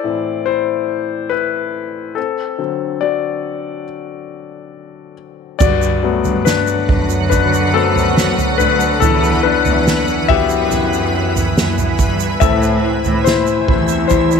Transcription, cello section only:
5.61 G2
6.25 G2
6.89 F#2
8.59 D2
9.02 E2
9.66 E2
10.29 F#2
11.57 F#2
11.99 G2
12.41 A2
13.05 A2
13.68 E2

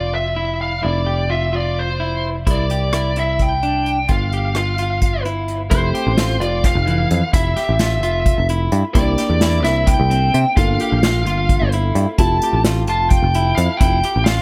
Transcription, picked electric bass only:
Already playing: F1
0.84 F1
2.47 C2
4.10 G1
5.72 F1
6.07 A1
6.41 F1
6.75 F1
7.11 F2
7.34 F1
7.69 A1
8.02 F1
8.38 F1
8.72 G2
8.95 C2
9.30 E2
9.65 C2
10.00 C2
10.34 C3
10.57 G1
10.92 A#1
11.27 G1
11.62 G1
11.95 G2
12.19 F1
12.53 A1
12.88 F1
13.22 F1
13.58 F2
13.81 F1
14.16 A1

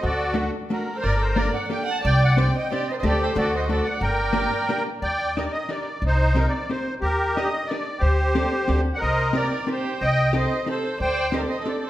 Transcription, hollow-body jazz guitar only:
0.34 A3 D4 F#4 A4
0.70 A3 D4 F#4 A4
1.36 A#3 D4 G4 A4
1.70 A#3 D4 G4 A4
2.37 C4 D4 G4 C5
2.72 C4 D4 G4 C5
3.04 A3 D4 G4 A4
3.35 A3 D4 F#4 A4
3.69 A3 D4 F#4 A4
4.33 A#3 D4 G4 A#4
4.69 A#3 D4 G4 A#4
5.37 D4 D#4 G4 A#4
5.69 D4 D#4 G4 A#4
6.35 C4 D#4 G4 A#4
6.70 C4 D#4 G4 A#4
7.37 D4 D#4 G4 A#4
7.71 D4 D#4 G4 A#4
8.35 C4 D4 G4 A4
8.68 C4 D4 F#4 A4
9.33 C4 D#4 G4 A#4
9.67 C4 D#4 G4 A#4
10.33 C4 D#4 G4 A4
10.66 C4 D#4 G4 A4
11.32 C4 D4 G4 A4
11.65 C4 D4 G4 A4

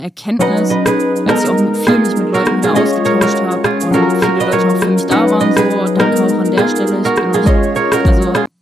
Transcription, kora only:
0.41 D#5 F#5
0.70 B4 D#5
0.87 G#4 B4
1.29 D#4 A#4
1.88 F4 G#4
2.34 F#4 A#4
2.64 F4 G#4
2.76 G#4 D#5
3.05 A#4 C#5
3.22 F#4 A#4
3.64 F4 G#4
3.94 F#4 A#4
4.23 F#4 A#4
4.40 B4 D#5
4.53 A#4 C#5
5.11 D#5 F#5
5.41 B4 D#5
5.58 G#4 B4
6.00 D#4 A#4
6.58 F4 G#4
7.05 F#4 A#4
7.34 F4 G#4
7.47 G#4 D#5
7.76 A#4 C#5
7.93 F#4 A#4
8.35 F4 G#4

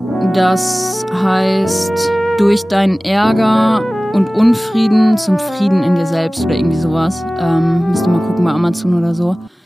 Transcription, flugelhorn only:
0.14 F#4
0.93 A4
1.70 A#4
3.54 C#5
3.69 B4
3.92 G#4
4.12 A4
4.73 G4
4.94 F#4
5.12 E4
5.28 D4
5.49 C4
5.67 C#4
6.99 F#4
7.80 G4
8.06 A4

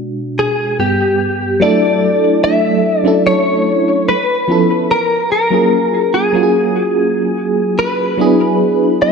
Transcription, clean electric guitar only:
0.39 G#4
0.80 G4
1.62 D5
2.44 E5
3.01 D5
3.27 C#5
4.09 B4
4.91 A#4
5.32 A#4
6.14 G#4
7.79 B4
9.02 E5

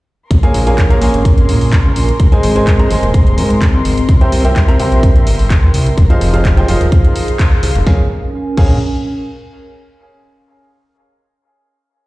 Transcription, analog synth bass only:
0.31 A#1
0.54 A#1
1.02 A#1
1.14 G#1
1.49 A#2
1.85 C#2
1.96 A#1
2.20 G#1
2.43 G#1
2.91 G#1
3.03 D#1
3.38 G#2
3.74 C2
3.85 G#1
4.09 C2
4.32 C2
4.79 C2
4.92 A#1
5.27 G1
5.63 E2
5.74 C2
5.98 F1
6.21 F1
6.68 F1
6.81 D#1
7.63 C2
7.75 F1
7.87 A#1
8.57 A#1

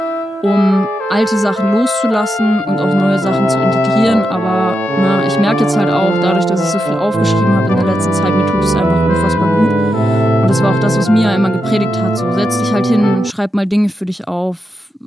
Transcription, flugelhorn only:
Already playing: E4
0.44 G#4
0.99 A4
1.56 C5
2.11 A4
2.39 G4
2.66 A4
2.94 F4
3.21 E4
3.49 A4
3.77 G4
4.05 C5
4.34 A4
4.89 A4
5.17 G4
5.45 F4
6.02 A4
6.29 A4
6.57 C5
7.69 B4
9.93 A4
10.49 A4
11.06 A4
11.63 F4
12.75 G4

